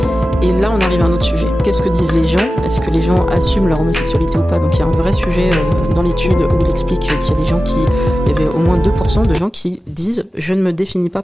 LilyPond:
<<
  \new Staff \with { instrumentName = "Vibraphone" } { \time 4/4 \key a \minor \tempo 4 = 153 <c'' c'''>4 <b' b''>8 <a' a''>8 <c'' c'''>4 <d'' d'''>8 <c'' c'''>8 | <b' b''>4 <c'' c'''>8 <b' b''>8 <a' a''>4 <gis' gis''>8 <a' a''>8 | <b' b''>4 <a' a''>8 <gis' gis''>8 <b' b''>4 <d'' d'''>8 <c'' c'''>8 | <b' b''>4 <c'' c'''>8 <b' b''>8 <c'' c'''>4. <b' b''>8 |
<c'' c'''>4 <b' b''>8 <a' a''>8 <c'' c'''>4 <d'' d'''>8 <c'' c'''>8 | <b' b''>4 <c'' c'''>8 <b' b''>8 <a' a''>4 <gis' gis''>8 <a' a''>8 | }
  \new Staff \with { instrumentName = "Grand piano" } { \time 4/4 \key a \minor <a c' a' e''>1~ | <a c' a' e''>1 | <e e' gis'>1~ | <e e' gis'>1 |
<f c' f' a'>1~ | <f c' f' a'>1 | }
  \new Staff \with { instrumentName = "Ambient pad" } { \time 4/4 \key a \minor << { e'1~ | e'1~ | e'1~ | e'1 |
f'1~ | f'1 | } \\ { <a c'>1~ | <a c'>1 | <e gis'>1~ | <e gis'>1 |
<a c'>1~ | <a c'>1 | } >> }
  \new Staff \with { instrumentName = "808-style bass" } { \clef bass \time 4/4 \key a \minor a,,8 a,,2 gis,,8 a,,4 | a,,8 a,,8 a,,8 c,8 r8 a,,8 a,,4 | e,,8 e,,2 e,,8 e,4 | e,,8 e,,8 e,,4. e,,8 e,,4 |
f,,8 f,,2 e,,8 f,,4 | f,,8 f,,8 f,,8 r8 f,,2 | }
  \new DrumStaff \with { instrumentName = "Drums" } \drummode { \time 4/4 <hh bd>8 <hh bd>16 bd16 hh8 hh8 \tuplet 3/2 { <hc hh>16 r16 r16 <hh bd>16 hh16 hh16 } hh8 hh8 | <hh bd>8 <hho bd>8 <hh bd>16 ss16 hh32 hh32 hh32 hh32 <hc hh>8 <hh bd>8 <hh bd>8 hh8 | <hh bd>8 <hh bd>16 bd16 hh8 hh8 \tuplet 3/2 { <hc hh>16 r16 r16 <hh bd>16 hh16 hh16 } hh8 hh8 | <hh bd>8 <hh bd>8 <hh bd>16 ss16 hh8 \tuplet 3/2 { <hc hh>16 r16 r16 <hh bd>16 hh16 hh16 } <hh bd>8 hh8 |
<hh bd>8 <hh bd>16 bd16 hh8 hh8 \tuplet 3/2 { <hc hh>16 r16 r16 <hh bd>16 hh16 hh16 } hh8 hh8 | <hh bd>8 <hho bd>8 <hh bd>16 ss16 hh32 hh32 hh32 hh32 <hh bd>16 bd16 <hh bd>16 bd16 <hh bd>16 bd16 <hh bd>16 sn16 | }
>>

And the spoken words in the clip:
Et là, on arrive à un autre sujet. Qu'est-ce que disent les gens? Est-ce que les gens assument leur homosexualité ou pas? Donc, il y a un vrai sujet euh, dans l'étude où il explique qu'il y a des gens qui, il y avait au moins 2% de gens qui disent je ne me définis pas